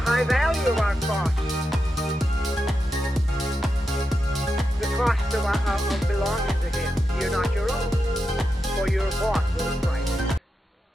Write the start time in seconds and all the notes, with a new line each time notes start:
0.06 D#2 G4 A#4 D#5 D#6, open hi-hat, tambourine
0.18 closed hi-hat, tambourine
0.30 D#2 G4 A#4 D#5 D#6, kick, closed hi-hat, ride, tambourine
0.42 closed hi-hat, tambourine
0.54 open hi-hat, tambourine
0.66 D#2 G4 A#4 F5 F6, closed hi-hat, tambourine
0.78 kick, clap, closed hi-hat, ride, tambourine
0.90 closed hi-hat, tambourine
1.02 D#2 G4 A#4 G5 G6, open hi-hat, tambourine
1.14 closed hi-hat, tambourine
1.26 kick, closed hi-hat, ride, tambourine
1.37 D#2 G4 A#4 D#5 D#6, clap, closed hi-hat, tambourine
1.49 open hi-hat, tambourine
1.61 closed hi-hat, tambourine
1.73 D#2 G4 A#4 D#5 D#6, kick, clap, closed hi-hat, ride, tambourine
1.85 closed hi-hat, tambourine
1.97 D#2 G4 A#4 D#5 D#6, open hi-hat, tambourine
2.09 closed hi-hat, tambourine
2.21 C#2 G#4 C#5 F5 F6, kick, closed hi-hat, ride, tambourine
2.33 closed hi-hat, tambourine
2.45 open hi-hat, tambourine
2.57 C#2 G#4 C#5 G#5 G#6, closed hi-hat, tambourine
2.68 kick, clap, closed hi-hat, ride, tambourine
2.80 closed hi-hat, tambourine
2.92 C#2 G#4 C#5 A#5 A#6, open hi-hat, tambourine
3.04 closed hi-hat, tambourine
3.16 kick, closed hi-hat, ride, tambourine
3.28 C#2 G#4 C#5 F5 F6, closed hi-hat, tambourine
3.40 open hi-hat, tambourine
3.52 closed hi-hat, tambourine
3.64 C#2 G#4 C#5 F5 F6, kick, clap, closed hi-hat, ride, tambourine
3.76 closed hi-hat, tambourine
3.87 C#2 G#4 C#5 F5 F6, open hi-hat, tambourine
4.00 closed hi-hat, tambourine
4.11 C#2 G#4 C#5 F5 F6, kick, closed hi-hat, ride, tambourine
4.24 closed hi-hat, tambourine
4.35 open hi-hat, tambourine
4.47 C#2 G#4 C#5 G#5 G#6, closed hi-hat, tambourine
4.59 kick, clap, closed hi-hat, ride, tambourine
4.71 closed hi-hat, tambourine
4.83 C#2 G#4 C#5 A#5 A#6, open hi-hat, tambourine
4.95 closed hi-hat, tambourine
5.07 kick, closed hi-hat, ride, tambourine
5.18 C#2 G#4 C#5 F5 F6, clap, closed hi-hat, tambourine
5.31 open hi-hat, tambourine
5.43 closed hi-hat, tambourine
5.54 C#2 G#4 C#5 G#5 G#6, kick, snare, clap, closed hi-hat, ride, tambourine
5.66 C#2 G#4 C#5 G#5 G#6, snare, closed hi-hat, tambourine
5.78 open hi-hat, tambourine
5.90 snare, tambourine
6.02 F1 G#4 C5 F5 F6, kick, closed hi-hat, ride, tambourine
6.14 closed hi-hat, tambourine
6.26 open hi-hat, tambourine
6.37 F1 G#4 C5 G5 G6, closed hi-hat, tambourine
6.49 kick, clap, closed hi-hat, ride, tambourine
6.62 closed hi-hat, tambourine
6.73 F1 G#4 C5 G#5 G#6, open hi-hat, tambourine
6.85 closed hi-hat, tambourine
6.97 kick, closed hi-hat, ride, tambourine
7.09 F1 G#4 C5 F5 F6, closed hi-hat, tambourine
7.21 A#4, open hi-hat, tambourine
7.33 A#4, closed hi-hat, tambourine
7.45 F1 G#4 C5 F5 F6, kick, clap, closed hi-hat, ride, tambourine
7.57 closed hi-hat, tambourine
7.68 F1 G#4 C5 F5 F6, open hi-hat, tambourine
7.80 closed hi-hat, tambourine
7.92 F1 G#4 A#4 C5 F5 F6, kick, closed hi-hat, ride, tambourine
8.04 A#4, closed hi-hat, tambourine
8.16 open hi-hat, tambourine
8.28 F1 G#4 C5 G5 G6, closed hi-hat, tambourine
8.40 kick, clap, closed hi-hat, ride, tambourine
8.52 closed hi-hat, tambourine
8.64 F1 G#4 C5 G#5 G#6, open hi-hat, tambourine
8.76 closed hi-hat, tambourine
8.88 kick, closed hi-hat, ride, tambourine
8.99 F1 G#4 C5 F5 F6, clap, closed hi-hat, tambourine
9.11 open hi-hat, tambourine
9.23 closed hi-hat, tambourine
9.35 F2 G#4 C5 F5 F6, kick, clap, closed hi-hat, ride, tambourine
9.47 closed hi-hat, tambourine
9.59 F1 G#4 C5 F5 F6, open hi-hat, tambourine
9.71 closed hi-hat, tambourine
9.83 A#1 C#4 F4 A#4 C5 F5 F6, kick, closed hi-hat, ride, tambourine
9.95 closed hi-hat, tambourine
10.07 open hi-hat, tambourine
10.19 A#1 C#4 F4 A#4 C5 G5 G6, closed hi-hat, tambourine
10.30 kick, clap, closed hi-hat, ride, tambourine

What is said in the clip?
high value of our cost. The cost of, our, of belonging to Him. You're not your own, for you're bought with a price.